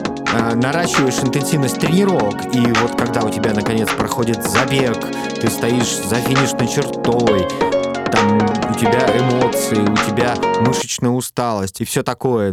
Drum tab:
HH |x-----x-----x-----x-----x-----x-----x-----------x-----x-----x---x---x---x-----x-----x--x--x--x--|x-----x-----x-----x-----x-----x-----x-----------x-----x-----x---x---x---x-----x-----x--x--x--x--|x-----x-----x-----x-----x-----x-----x-----------x-----x-----x---x---x---x-----x-----x--x--x--x--|x-----x-----x-----x-----x-----x-----o-----------x-----x-----x---x---x---x-----x-----x---x---x---|
CP |------------x-----------------------------------x-----------------------------------------------|------------------------------------------------x-----------------------------------------------|------------x-----------------------------------x-----------------------------------------------|------------------------------------------------x-----------------------------------------------|
BD |o-----------------o-----------------------o-----------------o-----------------------------------|o-----------------o-----------------------o-----------------o-----------------------o-----------|o-----------------o-----------------------o-----------------o-----------------------------------|o-----------------o-----------------------o-----------------o-----------------------o-----------|

HH |x-----x-----x-----x-----x-----x-----x-----------x-----x-----x---x---x---x-----x-----x---x---x---|x-----x-----x-----x-----x-----x-----x-----------x-----x-----x---x---x---x-----x-----x---x-------|
CP |------------------------------------------------x-----------------------------------------------|------------------------------------------------x-----------------------------------------------|
BD |o-----------------o-----------------------o-----------------o-----------o-----------------------|o-----------------o-----------------------o-----------------o-----------------------o-----------|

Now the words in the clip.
э, наращиваешь интенсивность тренировок, и вот когда у тебя, наконец, проходит забег, ты стоишь за финишной чертой, там у тебя эмоции, у тебя мышечная усталость и все такое.